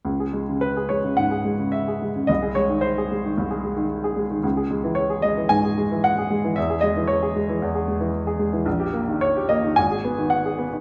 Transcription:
<<
  \new Staff \with { instrumentName = "Grand piano" } { \time 4/4 \key cis \minor \tempo 4 = 111 r4 b'8 cis''8 fis''4 e''4 | dis''8 cis''8 bis'2. | r4 cis''8 dis''8 gis''4 fis''4 | e''8 dis''8 cis''2. |
r4 cis''8 dis''8 gis''4 fis''4 | }
  \new Staff \with { instrumentName = "Grand piano" } { \clef bass \time 4/4 \key cis \minor cis,16 gis'16 gis16 cis8 gis'16 gis16 cis16 gis,16 gis'16 gis16 cis8 gis'16 gis16 cis16 | bis,,16 gis'16 gis16 dis8 gis'16 gis16 dis16 bis,,16 gis'16 gis16 dis8 gis'16 gis16 dis16 | cis,16 gis'16 gis16 e8 gis'16 gis16 e16 gis,16 gis'16 gis16 e8 gis'16 gis16 e16 | e,16 gis'16 gis16 e8 gis'16 gis16 e16 e,16 gis'16 gis16 e8 gis'16 gis16 e16 |
ais,,16 g'16 ais16 dis8 g'16 ais16 dis16 gis,,16 gis'16 b16 dis8 gis'16 b16 dis16 | }
>>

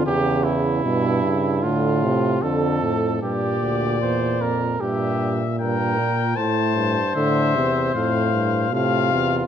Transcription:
<<
  \new Staff \with { instrumentName = "Cornet" } { \time 4/4 \key g \dorian \tempo 4 = 76 r1 | d''2 e''4 g''4 | a''4 e''4 f''4 f''4 | }
  \new Staff \with { instrumentName = "Trumpet" } { \time 4/4 \key g \dorian g'8 e'4. f'4 a'4 | g'4 c''8 bes'8 g'4 bes'4 | c''2. f'4 | }
  \new Staff \with { instrumentName = "Trombone" } { \clef bass \time 4/4 \key g \dorian cis4 b,8 cis8 d8 c8 d8 a,8 | bes,2 bes,2 | a,4 d8 c8 a,4 c4 | }
  \new Staff \with { instrumentName = "Euphonium" } { \clef bass \time 4/4 \key g \dorian e,4 g,4 a,4 f,4 | g,8 d,8 e,8 f,8 g,4 g,8 bes,8 | a,8 g,8 a,8 e,8 f,8 g,8 a,8 e,8 | }
>>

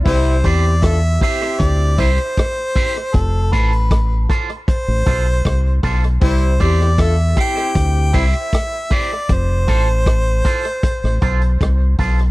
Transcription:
<<
  \new Staff \with { instrumentName = "Harmonica" } { \time 4/4 \key c \major \tempo 4 = 78 c''8 d''8 e''8 e''8 d''8 c''4. | a'8 b'4 r8 c''4. r8 | c''8 d''8 e''8 g''4 e''4 d''8 | c''2.~ c''8 r8 | }
  \new Staff \with { instrumentName = "Clean electric guitar" } { \time 4/4 \key c \major r8 <e' g' c''>16 r8. <e' g' c''>16 <e' g' c''>16 r8 <e' g' c''>16 r8. <e' g' c''>16 r16 | r8 <f' a' c''>16 r8. <f' a' c''>16 r8. <f' a' c''>16 r8. <f' a' c''>16 r16 | r8 <e' g' c''>16 r8. <e' g' c''>16 <e' g' c''>16 r8 <e' g' c''>16 r8. <e' g' c''>16 r16 | r8 <f' a' c''>16 r8. <f' a' c''>16 r8. <f' a' c''>16 r8. <f' a' c''>16 r16 | }
  \new Staff \with { instrumentName = "Horn section" } { \time 4/4 \key c \major <g c' e'>8 <c' e' g'>8 <d' f' a'>16 r16 <c' e' g'>4 <g c' e'>16 r4 r16 | r1 | <g c' e'>8 <c' e' g'>8 <d' f' a'>16 r16 <c' e' g'>4 <g c' e'>16 r4 r16 | r1 | }
  \new Staff \with { instrumentName = "Fingered electric bass" } { \clef bass \time 4/4 \key c \major c,8 e,4 r8 d,8 c,16 r4 r16 | f,,8 a,,4 r8. a,,16 b,,8 c,8 b,,8 | c,8 e,4 r8 d,8 c,16 r4 r16 | f,,8 a,,4 r8. a,,16 b,,8 c,8 b,,8 | }
  \new DrumStaff \with { instrumentName = "Drums" } \drummode { \time 4/4 <cymc bd>8 <hh bd>16 hh16 <hh bd ss>8 <hh bd>16 hh16 <hh bd>8 <hh bd>16 hh16 <hh bd ss>8 <hho bd>16 hh16 | <hh bd>8 <hh bd>16 hh16 <hh bd ss>8 <hh bd>16 hh16 <hh bd>8 <hh bd>16 hh16 <hh bd ss>8 <hho bd>16 hh16 | <hh bd>8 <hh bd>16 <hh ss>16 <hh bd ss>8 <hh bd>16 hh16 <hh bd>8 <hh bd>16 hh16 <hh bd ss>8 <hho bd>16 hh16 | <hh bd>8 <hh bd>16 hh16 <hh bd ss>8 <hh bd>16 hh16 <hh bd>16 ss16 <hh bd>16 hh16 <hh bd ss>8 <hho bd>16 hh16 | }
>>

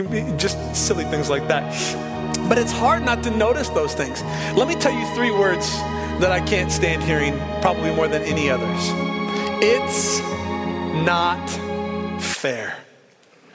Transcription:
<<
  \new Staff \with { instrumentName = "Violin section" } { \time 4/4 \key ees \minor \tempo 4 = 59 r8 ges''4 aes''8 bes''4 bes''4 | ces'''2 aes''4 ees''4 | des'''2 bes''4 aes''4 | }
  \new Staff \with { instrumentName = "Violin section" } { \time 4/4 \key ees \minor <ges' ees''>1 | <aes' ees''>1 | <aes' des''>2. <aes' des''>4 | }
  \new Staff \with { instrumentName = "Grand piano" } { \time 4/4 \key ees \minor \tuplet 3/2 { ees,8 bes,8 ees'8 bes'8 ees''8 ges'8 ees,8 bes,8 ees'8 bes'8 ees''8 ges'8 } | \tuplet 3/2 { ees,8 ees8 ees'8 aes'8 ees''8 aes'8 ees,8 ees8 ees'8 aes'8 ees''8 aes'8 } | \tuplet 3/2 { f,8 f8 des'8 aes'8 des''8 aes'8 f,8 f8 des'8 aes'8 des''8 aes'8 } | }
  \new Staff \with { instrumentName = "Harp" } { \time 4/4 \key ees \minor ees8 bes'8 ges'8 bes8 ees'8 bes'8 ges'8 bes8 | ees8 aes'8 ees'8 aes8 ees'8 aes'8 ees'8 aes8 | f,8 aes'8 des'8 f8 f,8 aes'8 des'8 f8 | }
  \new Staff \with { instrumentName = "Viola section" } { \time 4/4 \key ees \minor <bes ees'>1 | <aes ees'>1 | <aes aes'>2. <aes aes'>4 | }
  \new Staff \with { instrumentName = "Cello section" } { \clef bass \time 4/4 \key ees \minor ees,1 | ees,1 | f,1 | }
>>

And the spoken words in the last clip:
just silly things like that. But it's hard not to notice those things. Let me tell you three words that I can't stand hearing, probably more than any others. It's not fair.